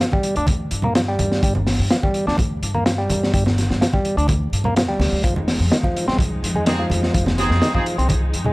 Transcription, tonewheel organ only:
0.01 0.07 F3 loud
0.13 0.35 G3 medium
0.37 0.46 D4 loud
0.84 0.94 A#3 medium
0.96 1.02 F3 loud
1.08 1.42 G3 medium
1.43 1.54 G3 medium
1.91 1.97 F3 loud
2.03 2.26 G3 medium
2.27 2.37 D4 loud
2.75 2.84 A#3 medium
2.86 2.92 F3 loud
2.98 3.32 G3 medium
3.34 3.44 G3 medium
3.81 3.88 F3 loud
3.94 4.16 G3 medium
4.17 4.27 D4 loud
4.65 4.75 A#3 medium
4.77 4.83 F3 loud
4.89 5.23 G3 medium
5.24 5.34 F3 medium
5.71 5.78 D#3 loud
5.84 6.07 F3 medium
6.08 6.17 C4 loud
6.56 6.65 G#3 medium
6.67 6.73 D#3 loud
6.79 7.13 F3 medium
7.15 7.25 F3 medium
7.62 7.68 D#3 loud
7.75 7.97 F3 medium
7.98 8.08 C4 loud
8.46 8.53 G#3 medium

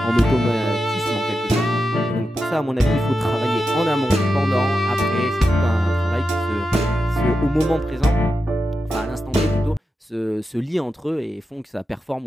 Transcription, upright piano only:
0.20 0.52 D4 medium
0.20 0.52 F4 soft
0.20 0.52 A4 soft
0.20 0.52 F5 medium
0.62 0.95 D4 soft
0.62 0.95 F4 soft
0.62 0.95 A4 soft
0.62 0.95 D5 medium
1.05 1.38 D4 soft
1.05 1.38 F4 soft
1.05 1.39 A4 soft
1.05 1.39 D5 soft
1.49 1.82 D4 soft
1.49 1.82 F4 soft
1.49 1.83 A4 soft
1.49 1.83 F5 soft
1.92 2.25 D4 soft
1.92 2.25 F4 soft
1.92 2.25 A4 soft
1.92 2.25 D5 soft
2.35 2.69 D4 soft
2.35 2.69 F4 soft
2.35 2.69 A4 soft
2.35 2.69 E5 medium
2.80 3.13 D4 soft
2.80 3.13 F4 soft
2.80 3.13 A4 soft
2.80 3.13 D5 medium
3.24 3.56 D4 soft
3.24 3.56 F4 soft
3.24 3.56 A4 soft
3.24 3.57 E5 medium
3.67 3.99 D4 soft
3.67 4.00 F4 soft
3.67 4.00 A4 soft
3.67 4.00 D5 soft
4.10 4.43 D4 soft
4.10 4.43 F4 soft
4.10 4.43 A4 soft
4.10 4.44 D5 soft
4.54 4.87 D4 soft
4.54 4.87 F4 soft
4.54 4.87 A4 soft
4.54 4.87 F5 soft
4.99 5.31 D4 soft
4.99 5.31 F4 soft
4.99 5.31 A4 soft
4.99 5.31 D5 medium
5.42 5.74 D4 medium
5.42 5.75 F4 soft
5.42 5.75 A4 soft
5.42 5.75 D5 medium
5.85 6.18 D4 soft
5.85 6.18 F4 soft
5.85 6.18 A4 soft
5.85 6.18 D5 soft
6.29 6.62 D4 soft
6.29 6.62 F4 soft
6.29 6.62 A4 soft
6.29 6.62 F5 soft
6.73 7.05 D4 medium
6.73 7.05 F4 medium
6.73 7.05 A4 medium
6.73 7.05 D5 medium
7.16 7.48 D4 medium
7.16 7.49 F4 soft
7.16 7.48 A4 soft
7.16 7.49 F5 medium
7.60 7.92 D4 medium
7.60 7.92 F4 medium
7.60 7.93 A4 medium
7.60 7.93 C5 medium
8.04 8.37 D4 medium
8.04 8.36 F4 medium
8.04 8.37 A4 medium
8.04 8.37 F5 medium
8.47 8.79 D4 medium
8.47 8.79 F4 medium
8.47 8.80 A4 medium
8.47 8.80 D5 medium
8.90 9.23 D4 medium
8.90 9.23 F4 soft
8.90 9.23 A4 soft
8.90 9.23 E5 medium
9.34 9.67 D4 medium
9.34 9.67 F4 soft
9.34 9.67 A4 medium
9.34 9.67 D5 medium

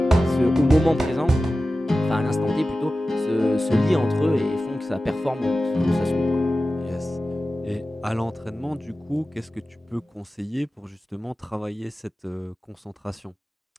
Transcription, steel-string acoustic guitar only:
0.00 0.11 G3 soft
0.00 0.12 C4 soft
0.00 0.12 F4 soft
0.00 0.12 G4 soft
0.12 0.71 F2 medium
0.12 0.71 C3 medium
0.12 0.70 G3 medium
0.12 0.71 C4 medium
0.12 0.71 F4 medium
0.12 0.72 G4 medium
0.71 1.28 G3 medium
0.71 1.30 C4 medium
0.71 1.30 F4 medium
0.71 1.31 G4 medium
1.29 1.88 G3 soft
1.29 1.89 C4 medium
1.29 1.89 F4 medium
1.29 1.89 G4 medium
1.88 2.48 G#2 medium
1.88 2.48 D#3 medium
1.88 2.47 G#3 medium
1.88 2.48 C4 medium
1.88 2.48 D#4 medium
1.88 2.49 G#4 medium
2.47 3.07 G#3 soft
2.47 3.09 C4 medium
2.47 3.09 D#4 medium
2.47 3.10 G#4 medium
3.08 3.39 G#3 medium
3.08 3.40 C4 medium
3.08 3.39 D#4 medium
3.08 3.38 G#4 medium
3.39 3.70 G#3 soft
3.39 3.71 C4 soft
3.39 3.71 D#4 soft
3.39 3.71 G#4 soft
3.70 4.36 G#2 medium
3.70 4.37 D#3 medium
3.70 4.35 G#3 medium
3.70 4.37 C4 medium
3.70 4.37 D#4 medium
3.70 4.38 G#4 medium
4.37 5.04 G#3 soft
4.37 5.06 C4 medium
4.37 5.06 D#4 soft
4.37 5.07 G#4 medium
5.06 5.42 G#3 soft
5.06 5.43 C4 soft
5.06 5.42 D#4 soft
5.06 5.41 G#4 medium
5.42 5.81 G#3 soft
5.42 5.81 C4 soft
5.42 5.80 D#4 soft
5.42 5.80 G#4 soft
5.75 9.92 F2 medium
5.80 9.98 C3 medium
5.80 10.01 F3 medium
5.88 10.05 G#3 medium
5.88 10.08 C4 medium
5.94 10.12 G#4 medium

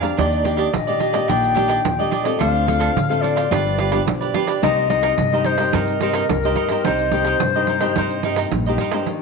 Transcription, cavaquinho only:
0.01 0.16 A#4 soft
0.01 0.15 D5 soft
0.01 0.16 F5 soft
0.17 0.43 D4 medium
0.17 0.44 G4 medium
0.17 0.44 D5 medium
0.17 0.44 D#5 medium
0.44 0.56 D4 soft
0.44 0.56 G4 soft
0.44 0.57 D5 soft
0.44 0.56 D#5 medium
0.57 0.67 D4 medium
0.57 0.67 G4 medium
0.57 0.68 D5 medium
0.57 0.68 D#5 medium
0.87 0.99 G4 soft
0.87 0.99 D5 soft
0.87 0.99 D#5 soft
0.99 1.13 D4 soft
0.99 1.13 G4 medium
0.99 1.11 D5 medium
0.99 1.13 D#5 medium
1.13 1.27 G4 soft
1.13 1.27 D5 medium
1.13 1.27 D#5 soft
1.28 1.53 D4 medium
1.28 1.54 G4 medium
1.28 1.55 D5 medium
1.28 1.54 D#5 medium
1.55 1.67 D4 medium
1.55 1.67 G4 medium
1.55 1.68 D5 medium
1.55 1.67 D#5 medium
1.68 1.78 D4 medium
1.68 1.79 G4 medium
1.68 1.79 D5 medium
1.68 1.79 D#5 medium
1.99 2.10 G4 soft
1.99 2.11 D5 soft
1.99 2.11 D#5 soft
2.11 2.25 D4 medium
2.11 2.23 G4 medium
2.11 2.23 D5 medium
2.11 2.23 D#5 medium
2.24 2.38 G4 soft
2.24 2.38 D5 soft
2.24 2.38 D#5 soft
2.39 2.66 D4 medium
2.39 2.66 A4 medium
2.39 2.66 C5 medium
2.39 2.67 F5 medium
2.67 2.78 D4 soft
2.67 2.79 A4 medium
2.67 2.79 C5 medium
2.67 2.80 F5 soft
2.79 2.90 D4 medium
2.79 2.90 A4 medium
2.79 2.90 C5 medium
2.79 2.90 F5 medium
3.11 3.21 A4 soft
3.11 3.21 C5 soft
3.11 3.22 F5 soft
3.22 3.36 D4 soft
3.22 3.36 A4 medium
3.22 3.35 C5 medium
3.22 3.35 F5 medium
3.36 3.50 A4 soft
3.36 3.50 C5 soft
3.36 3.49 F5 medium
3.51 3.77 F4 medium
3.51 3.78 G4 medium
3.51 3.78 B4 medium
3.51 3.79 D5 medium
3.79 3.90 F4 medium
3.79 3.91 G4 medium
3.79 3.90 B4 medium
3.79 3.91 D5 medium
3.91 4.01 F4 medium
3.91 4.01 G4 medium
3.91 4.01 B4 medium
3.91 4.02 D5 medium
4.21 4.33 G4 soft
4.21 4.34 B4 soft
4.21 4.34 D5 medium
4.34 4.47 F4 medium
4.34 4.47 G4 medium
4.34 4.47 B4 medium
4.34 4.46 D5 medium
4.47 4.61 G4 soft
4.47 4.61 B4 soft
4.47 4.61 D5 soft
4.63 4.88 D#4 medium
4.63 4.89 A#4 medium
4.63 4.89 C5 medium
4.63 4.89 D#5 medium
4.89 5.01 D#4 medium
4.89 5.02 A#4 medium
4.89 5.02 C5 medium
4.89 5.02 D#5 medium
5.03 5.12 D#4 medium
5.03 5.13 A#4 medium
5.03 5.13 C5 medium
5.03 5.13 D#5 medium
5.33 5.45 A#4 soft
5.33 5.45 C5 soft
5.33 5.45 D#5 soft
5.45 5.58 D#4 medium
5.45 5.59 A#4 medium
5.45 5.58 C5 medium
5.45 5.57 D#5 medium
5.58 5.73 A#4 soft
5.58 5.73 C5 soft
5.58 5.72 D#5 soft
5.74 6.01 D#4 medium
5.74 6.01 A#4 medium
5.74 6.01 C5 medium
5.74 6.01 D#5 medium
6.02 6.13 D#4 medium
6.02 6.14 A#4 medium
6.02 6.14 C5 medium
6.02 6.14 D#5 medium
6.15 6.24 D#4 medium
6.15 6.24 A#4 medium
6.15 6.24 C5 medium
6.15 6.24 D#5 medium
6.45 6.56 A#4 soft
6.45 6.56 C5 soft
6.45 6.57 D#5 medium
6.57 6.70 D#4 medium
6.57 6.70 A#4 medium
6.57 6.70 C5 medium
6.57 6.69 D#5 medium
6.71 6.84 A#4 soft
6.71 6.84 C5 soft
6.71 6.84 D#5 soft
6.87 7.12 D#4 medium
6.87 7.13 A#4 medium
6.87 7.13 C5 medium
6.87 7.13 D#5 medium
7.14 7.25 D#4 medium
7.14 7.25 A#4 soft
7.14 7.26 C5 soft
7.14 7.26 D#5 medium
7.26 7.35 D#4 medium
7.26 7.35 A#4 medium
7.26 7.36 C5 medium
7.26 7.36 D#5 medium
7.56 7.68 A#4 soft
7.56 7.68 C5 soft
7.56 7.68 D#5 soft
7.68 7.81 D#4 soft
7.68 7.81 A#4 medium
7.68 7.81 C5 medium
7.68 7.80 D#5 medium
7.81 7.95 A#4 soft
7.81 7.95 C5 soft
7.81 7.94 D#5 soft
7.97 8.23 D#4 medium
7.97 8.24 A#4 medium
7.97 8.24 C5 medium
7.97 8.24 D#5 medium
8.24 8.36 D#4 medium
8.24 8.36 A#4 medium
8.24 8.37 C5 medium
8.24 8.37 D#5 medium
8.37 8.47 D#4 medium
8.37 8.47 A#4 medium
8.37 8.47 C5 medium
8.37 8.47 D#5 medium
8.67 8.79 A#4 soft
8.67 8.79 C5 soft
8.67 8.79 D#5 soft
8.80 8.92 D#4 medium
8.80 8.93 A#4 medium
8.80 8.92 C5 medium
8.80 8.91 D#5 medium
8.93 9.07 A#4 soft
8.93 9.06 C5 soft
8.93 9.06 D#5 soft

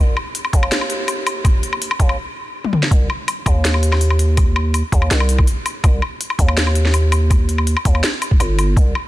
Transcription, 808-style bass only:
0.00 0.15 C2 loud
0.53 1.90 D#2 loud
1.99 2.17 D#2 loud
2.91 3.08 C2 loud
3.46 4.82 D#2 loud
4.92 5.09 D#2 loud
5.11 5.46 C2 medium
5.84 6.01 C2 loud
6.39 7.75 D#2 loud
7.85 8.02 D#2 medium
8.40 8.76 G1 loud
8.77 8.94 C2 loud

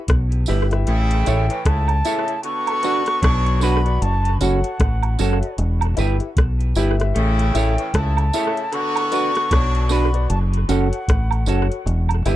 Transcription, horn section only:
0.87 1.46 C#3 loud
0.87 1.46 A3 loud
0.87 1.46 E4 loud
1.49 1.62 A2 medium
1.49 1.62 E3 medium
1.49 1.62 C#4 loud
1.65 1.97 C#3 medium
1.65 1.97 A3 medium
1.65 1.97 E4 medium
2.05 2.36 C#3 loud
2.05 2.36 A3 medium
2.05 2.36 E4 loud
2.44 3.19 D3 loud
2.44 3.19 B3 loud
2.44 3.19 F#4 loud
3.22 3.82 B2 loud
3.22 3.82 F#3 loud
3.22 3.81 D4 loud
7.15 7.74 C#3 loud
7.15 7.74 A3 loud
7.15 7.74 E4 loud
7.78 7.91 A2 medium
7.78 7.91 E3 medium
7.78 7.91 C#4 loud
7.94 8.26 C#3 medium
7.94 8.25 A3 medium
7.94 8.25 E4 loud
8.33 8.65 C#3 medium
8.33 8.65 A3 medium
8.33 8.65 E4 loud
8.72 9.47 D3 loud
8.72 9.47 B3 loud
8.72 9.47 F#4 loud
9.51 10.10 B2 loud
9.51 10.10 F#3 loud
9.51 10.10 D4 loud

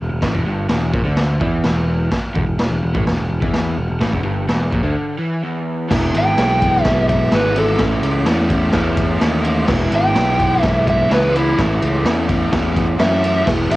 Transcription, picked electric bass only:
0.00 0.10 E1 medium
0.12 0.22 E1 medium
0.23 0.33 A1 loud
0.34 0.45 E1 loud
0.46 0.68 G1 loud
0.69 0.91 E1 medium
0.93 1.04 A#1 medium
1.05 1.38 D2 loud
1.41 1.63 E2 loud
1.64 2.08 E1 loud
2.11 muted picked electric bass stroke soft
2.35 2.46 E1 medium
2.47 2.58 E1 medium
2.60 2.70 E1 medium
2.71 2.82 E1 medium
2.83 2.94 E1 medium
2.95 3.06 A1 loud
3.07 3.18 E1 medium
3.19 3.30 E1 medium
3.31 3.42 E1 medium
3.42 3.75 E2 medium
3.78 3.89 E1 medium
3.90 4.00 E1 medium
4.00 4.12 A1 loud
4.13 4.24 E1 loud
4.25 4.47 G1 medium
4.49 4.71 E1 medium
4.72 4.82 A#1 medium
4.83 4.94 D2 loud
5.91 6.12 E1 loud
6.14 6.35 G#1 medium
6.38 6.80 B1 medium
6.85 7.28 B1 medium
7.32 7.75 G#1 loud
7.79 8.00 A1 loud
8.02 8.24 C#2 medium
8.26 8.69 E2 loud
8.73 9.16 E2 loud
9.22 9.64 D#2 loud
9.69 9.90 E1 loud
9.92 10.13 G#1 medium
10.16 10.58 B1 loud
10.64 11.06 B1 loud
11.11 11.53 C#2 medium
11.59 11.79 A1 loud
11.82 12.03 C#2 medium
12.04 12.47 E2 medium
12.52 12.95 E2 medium
12.99 13.42 F#2 medium
13.47 13.68 E1 loud
13.69 13.76 G#1 medium

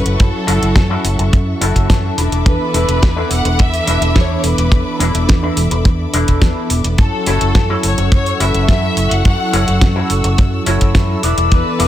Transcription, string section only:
0.00 6.94 A4 medium
0.00 6.94 E5 medium
0.00 2.13 F#5 medium
0.00 2.13 C#6 medium
2.18 6.95 B5 medium
2.18 6.95 D6 medium
6.98 11.87 A4 medium
6.98 11.19 F#5 medium
6.98 11.19 C#6 medium
6.98 11.87 E6 medium
11.22 11.87 D5 medium
11.22 11.87 B5 medium

